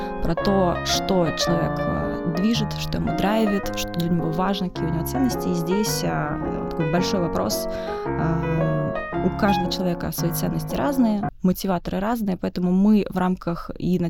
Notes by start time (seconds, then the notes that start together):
Already playing: F#3 G#3 C4 G#5
0.37 C#2 C#5
0.75 D#5
0.89 F3 F5
0.94 B3 C#4
1.26 D#5
1.41 D5
1.47 A#1 D3
1.79 D5
2.01 G#3 A#3 D4
2.35 D#5
2.55 D#2
3.07 F#3 C#4 D#4 F5
3.47 D#5
3.58 B4
3.63 G#2 C5
4.19 G#3 C4 F#4
4.75 C#2
5.15 F#4
5.30 F3 B3 C#4 G#4
5.71 A#4
5.86 G#1 B4
6.26 D#4
6.41 F3 B3 C#4
6.45 G#4
6.80 B4
6.98 F#2 A#3 A#4
7.35 C#4
7.50 F#3 A#3 E4
7.87 G#4
8.06 C#2 A#4
8.43 B4
8.57 F#3 A#3 E4 C#5
8.95 D#5
9.12 C#2 F3 F5
9.48 G#5
9.64 F3 B3 C#4
10.18 G#1
10.69 F3 B3 C#4
11.23 G#1 G#2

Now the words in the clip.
про то, что человек э, движет, что ему драйвит, что для него важно, какие у него ценности. И здесь такой большой вопрос эм, у каждого человека свои ценности разные, мотиваторы разные, поэтому мы в рамках и на